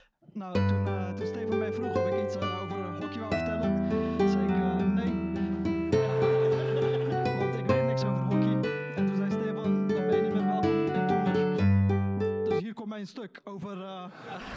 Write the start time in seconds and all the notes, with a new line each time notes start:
0.55 G2 B4
0.86 G4
1.21 A4
1.52 G4
1.83 F#4
1.95 C5
2.12 G4
2.42 D4 D5
2.70 G4
3.01 D4
3.31 E2 E5
3.63 G3
3.90 A3
4.19 G3 G4
4.48 F#3
4.79 G3
5.07 E4
5.36 G3
5.65 E4
5.92 C3 A4
6.22 G4
6.52 A4
6.82 G4
7.12 F#4
7.25 B4
7.40 G4
7.69 C3 C5
8.01 G3
8.31 G3 D#4
8.63 D3 B4
8.98 G3
9.31 A3
9.64 G3
9.89 A4
9.97 F#3
10.12 G4
10.31 G3
10.39 F#4
10.63 D3 E4
10.87 F#4
10.95 F#3
11.10 G4
11.26 F#3 D4
11.34 A4
11.58 G2 B4
11.89 G4
12.20 A4
12.51 G4